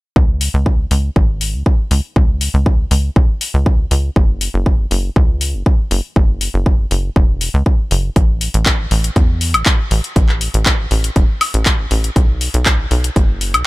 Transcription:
0.16 analog synth bass C#2, kick
0.41 open hi-hat
0.54 analog synth bass C#2
0.66 kick
0.91 analog synth bass C#2, open hi-hat
1.16 analog synth bass G#1, kick
1.41 open hi-hat
1.54 analog synth bass C#2
1.66 kick
1.91 analog synth bass C#2, open hi-hat
2.16 analog synth bass C#2, kick
2.41 open hi-hat
2.54 analog synth bass C#2
2.66 kick
2.91 analog synth bass C#2, open hi-hat
3.16 analog synth bass B1, kick
3.41 open hi-hat
3.54 analog synth bass C#2
3.66 kick
3.91 analog synth bass C#2, open hi-hat
4.16 analog synth bass F#1, kick
4.41 open hi-hat
4.54 analog synth bass F#1
4.66 kick
4.91 analog synth bass F#1, open hi-hat
5.16 analog synth bass C#2, kick
5.41 open hi-hat
5.54 analog synth bass F#1
5.66 kick
5.91 analog synth bass F#1, open hi-hat
6.16 analog synth bass F#1, kick
6.41 open hi-hat
6.54 analog synth bass F#1
6.66 kick
6.91 analog synth bass F#1, open hi-hat
7.16 analog synth bass E1, kick
7.41 open hi-hat
7.54 analog synth bass C#2
7.66 kick
7.91 analog synth bass F#1, open hi-hat
8.16 analog synth bass A1, kick, closed hi-hat
8.41 open hi-hat
8.54 analog synth bass A1, closed hi-hat
8.66 kick, clap, closed hi-hat
8.91 analog synth bass A1, open hi-hat
9.04 closed hi-hat
9.16 analog synth bass E2, kick, closed hi-hat
9.41 open hi-hat
9.54 analog synth bass A1, closed hi-hat, high woodblock
9.66 kick, clap, closed hi-hat
9.91 analog synth bass A1, open hi-hat
10.04 closed hi-hat
10.16 analog synth bass A1, kick, closed hi-hat
10.29 clap
10.41 open hi-hat
10.54 analog synth bass A1, closed hi-hat
10.66 kick, clap, closed hi-hat
10.91 analog synth bass A1, open hi-hat
11.04 closed hi-hat
11.16 analog synth bass E1, kick, closed hi-hat
11.41 open hi-hat, high woodblock
11.54 analog synth bass A1, closed hi-hat
11.66 kick, clap, closed hi-hat
11.91 analog synth bass A1, open hi-hat
12.04 closed hi-hat
12.16 analog synth bass B1, kick, closed hi-hat
12.41 open hi-hat
12.54 analog synth bass B1, closed hi-hat
12.66 kick, clap, closed hi-hat
12.91 analog synth bass B1, open hi-hat
13.04 closed hi-hat
13.16 analog synth bass F#1, kick, closed hi-hat
13.41 open hi-hat
13.54 analog synth bass B1, closed hi-hat, high woodblock

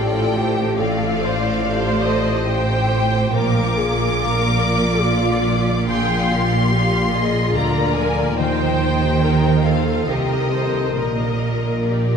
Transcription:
Already playing: double bass section A1, harp A2 F3 A3 C4 F4 G4 C5, cello section A2, viola section F4, violin section A4 D5 G5
0.15 harp C4
0.36 harp A3, viola section G4, violin section C5
0.57 harp C4
0.79 harp A2, violin section F4 D5 F5, viola section A4
1.00 harp A3
1.20 harp C4, viola section C5
1.42 harp F4
1.62 harp G4, violin section A4, viola section C5
1.84 harp C5
2.05 harp G4, violin section D#5
2.28 harp C5
2.48 harp F4, violin section G4 C5 G5, viola section C5
2.71 harp C4
2.92 harp A3, violin section C5
3.14 harp C4
3.35 double bass section A#1, cello section A#2, harp A#2, violin section F4 A#4 D6, viola section A#4
3.58 harp F3
3.79 harp A#3, viola section G#4
4.00 harp F4
4.20 harp G#3, violin section A#4, viola section A#4
4.62 violin section D5
5.04 viola section F4, harp F4, violin section F4
5.26 harp A#3
5.47 harp F3
5.67 harp A#3
5.88 harp A#2, violin section G#4 F5 C6, viola section G5
6.10 harp F3
6.30 harp A#3, viola section F4, violin section G4
6.52 harp F4
6.72 violin section F4 F5, viola section G4, harp G#4
7.14 harp G#4, viola section G#4, violin section D#5
7.55 double bass section D2, cello section D3, harp F4, viola section A#4, violin section D5 A#5
7.77 harp A#3
7.96 harp F3, violin section G#5
8.18 harp A#3
8.38 double bass section D#2, cello section D#3, harp D#3, violin section D#4 C5 G5, viola section C5
8.79 harp D#4
9.00 harp G4
9.22 violin section D#4, viola section A#4
9.43 harp D#5
9.64 violin section F4 F5, viola section A4
9.87 harp D#5
10.08 double bass section C2, cello section C3, harp G4, violin section G4 A#4 D#5, viola section A#4
10.30 harp D#4
10.52 harp A#3, violin section A4, viola section C5
10.74 harp D#4
10.96 double bass section A#1, harp A#2, cello section A#2, violin section A#4 D#5, viola section A#4
11.20 harp F3
11.42 harp A#3
11.64 harp F4
11.87 viola section G4, harp D5, violin section D5
12.09 harp F4

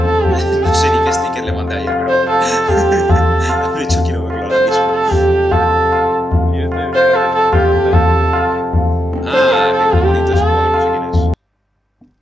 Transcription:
Already playing: harmonium F2 C3 A4
0.04 sarangi A4, tabla te
0.23 sarangi G4, tabla tin, tabla ge
0.32 sarangi F4, harmonium G4
0.38 sarangi G4
0.49 harmonium G4
0.63 harmonium F2 C3, sarangi A4, tabla tin, tabla ge
0.77 harmonium A4
1.07 tabla na
1.47 tabla tin, tabla ge
1.68 tabla na
1.87 tabla na
2.09 sarangi C5
2.18 harmonium C5
2.27 sarangi A4, tabla na
2.37 harmonium A4
2.50 sarangi A4
2.68 sarangi G4, tabla na, tabla ge
2.77 harmonium G4
2.89 tabla te
3.09 sarangi A4, tabla tin, tabla ge
3.20 harmonium A4
3.49 tabla na
3.89 tabla tin, tabla ge
4.30 tabla na
4.51 sarangi C5
4.61 harmonium C5
4.70 sarangi A4, tabla na
4.81 harmonium A4
4.91 sarangi A4
5.01 harmonium A4
5.11 sarangi G4, tabla tin, tabla ge
5.22 harmonium G4
5.51 harmonium F2 C3, sarangi A4, tabla tin, tabla ge
5.61 harmonium A4
5.92 tabla na
6.32 tabla tin, tabla ge
6.72 tabla na
6.93 sarangi C5, tabla na
7.03 harmonium C5
7.13 sarangi A4, harmonium C5, tabla na
7.22 harmonium A4
7.35 sarangi A4
7.53 sarangi G4, tabla na, tabla ge
7.64 harmonium G4
7.73 tabla ge
7.93 sarangi A4, tabla tin, tabla ge
8.05 harmonium A4
8.33 tabla na
8.73 tabla tin, tabla ge
9.13 tabla te
9.33 sarangi C5, tabla te
9.43 harmonium C5
9.52 sarangi A4, tabla na
9.64 harmonium A4
9.71 sarangi A4, harmonium C5
9.78 harmonium A4
9.93 sarangi G4, tabla na, tabla ge
10.04 harmonium G4
10.14 tabla te
10.33 harmonium F2 C3, sarangi G#4, tabla tin, tabla ge
10.44 harmonium A4, sarangi A4
10.74 tabla na
11.13 tabla tin, tabla ge

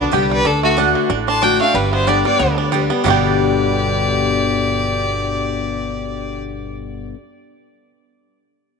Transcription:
Already playing: steel-string acoustic guitar D3, five-string banjo B3, fiddle F#4
0.00 fiddle D4, five-string banjo D4
0.12 upright bass C2, steel-string acoustic guitar D3 G3 B3 G4, mandolin B3 G4 D5 G5, five-string banjo G4, fiddle G4 B4
0.30 five-string banjo G3, fiddle B4 D5
0.44 upright bass D2, steel-string acoustic guitar D3, five-string banjo D4, fiddle A4 D5
0.63 five-string banjo A3, fiddle F#4 A4
0.77 steel-string acoustic guitar D3 A3 D4 F#4, mandolin A3 F#4 D5 F#5, five-string banjo D4
0.95 five-string banjo D3
1.09 upright bass A1, steel-string acoustic guitar A2, five-string banjo D4
1.28 five-string banjo D4, fiddle A5 C6
1.42 steel-string acoustic guitar D3 A3 D4 F#4, mandolin A3 F#4 D5 F#5, five-string banjo D4, fiddle G5 D6
1.60 five-string banjo A3, steel-string acoustic guitar D4 F#4, fiddle F5 G5
1.74 upright bass G1, steel-string acoustic guitar G2, five-string banjo G3, fiddle B4 D5
1.92 five-string banjo B3, fiddle C5 E5
2.06 steel-string acoustic guitar D3 G3 B3 G4, mandolin B3 G4 D5 G5, five-string banjo D4, fiddle D5 G5
2.25 five-string banjo G3, steel-string acoustic guitar B3 G4, fiddle D5 G5
2.39 upright bass D2, steel-string acoustic guitar D3, five-string banjo B3
2.58 five-string banjo D4
2.71 steel-string acoustic guitar D3 G3 B3 G4, five-string banjo G3, mandolin B3 G4 D5 G5
2.90 five-string banjo B3, steel-string acoustic guitar B3 G4
3.04 upright bass G1, steel-string acoustic guitar G2 B2 D3 G3 B3 G4, five-string banjo G3 B3, mandolin B3 G4 D5 G5, fiddle G4 D5
3.08 five-string banjo D4 G4

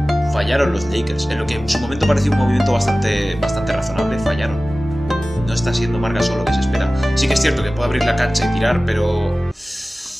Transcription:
Already playing: fingered electric bass D2, analog synth pad D3 A3 F4 A4, steel-string acoustic guitar D3
0.08 steel-string acoustic guitar F4, five-string banjo F5
0.63 steel-string acoustic guitar F3 A4
0.91 steel-string acoustic guitar F4
1.46 steel-string acoustic guitar A2
1.74 steel-string acoustic guitar D4, five-string banjo A5
2.01 fingered electric bass G1, steel-string acoustic guitar G2 G3 A#3 D4, analog synth pad D3 A#3 G4 A#4, five-string banjo A#5
2.05 steel-string acoustic guitar A#4
2.32 steel-string acoustic guitar D4, five-string banjo G5
2.60 five-string banjo F5
2.86 steel-string acoustic guitar G3 A#4, five-string banjo G5
3.13 fingered electric bass A1, steel-string acoustic guitar A2, analog synth pad C3 A3 E4 A4
3.42 steel-string acoustic guitar E4, five-string banjo E5
3.70 five-string banjo E5
3.97 steel-string acoustic guitar A3 A4, five-string banjo E5
4.25 fingered electric bass D2, steel-string acoustic guitar D3, analog synth pad D3 F3, five-string banjo D5
4.53 steel-string acoustic guitar E4
5.08 steel-string acoustic guitar F3 G4, five-string banjo C5
5.22 steel-string acoustic guitar A4
5.35 fingered electric bass A#1, steel-string acoustic guitar A#2, analog synth pad A#3 F4 A4
5.65 steel-string acoustic guitar F4
6.19 steel-string acoustic guitar F3 A4, five-string banjo D5
6.47 fingered electric bass C2, steel-string acoustic guitar C3 G3 D4 E4 G4, analog synth pad E3 D4 G4 C5, five-string banjo G5
6.75 steel-string acoustic guitar E4, five-string banjo E5
7.03 five-string banjo D5
7.31 steel-string acoustic guitar G3 G4, five-string banjo E5
7.58 fingered electric bass A1, steel-string acoustic guitar A2, analog synth pad C4 A4
7.87 steel-string acoustic guitar A4
8.01 five-string banjo F5
8.42 steel-string acoustic guitar A3 A4, five-string banjo G5
8.71 fingered electric bass F1, analog synth pad F3 A3 G4, steel-string acoustic guitar F3
8.99 steel-string acoustic guitar C5

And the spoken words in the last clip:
fallaron los Lakers. En lo que en su momento parecía un movimiento bastante, bastante razonable, fallaron. No está siendo Marga solo lo que se espera. Sí que es cierto que puede abrir la cancha y tirar, pero...